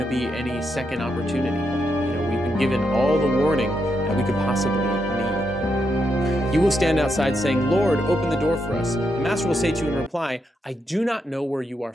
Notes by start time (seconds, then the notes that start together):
Already playing: D#2 A#2 A#3 G4 A#4 D#5 G5
0.03 G4
0.26 A#4
0.50 D#5
0.74 A#4
0.96 F1 F2 G#3 D4 D5 F5 G#5
1.22 G#3
1.48 G#4
1.73 D4
2.01 D5
2.14 F4 F5
2.29 G#4
2.54 G1 G2 G3 C5 D#5 G5 A#5 C6
2.82 A#3
3.07 G4
3.33 A#4
3.58 D#5
3.70 A#4 A#5
3.83 A#4
4.08 G2 F3 B4 D5 F5 G5 B5
4.35 D4
4.59 G4
4.84 D5
5.10 F5
5.36 D5
5.62 C2 C3 G4 C5 D#5 G5
5.90 C4
6.01 F4 F5
6.15 G4
6.39 D#3 G4 C5 G5
6.67 D#5
6.92 C5
7.16 G#1 G#2 F3 D#4 D#5 F5
7.43 C4
7.55 D4 D5
7.68 F4
7.94 A#4 C5 A#5
8.20 F5
8.33 G#4 G#5
8.46 C5
8.71 A#1 A#2 G3 G4 A#4 D#5 G5
8.99 A#3
9.26 D#4 G4
9.51 A#2 G#3 D5 G#5
9.78 A#3
9.92 F4 F5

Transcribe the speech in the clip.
to be any second opportunity. You know, we've been given all the warning that we could possibly need. You will stand outside saying, Lord, open the door for us. The master will say to you in reply, I do not know where you are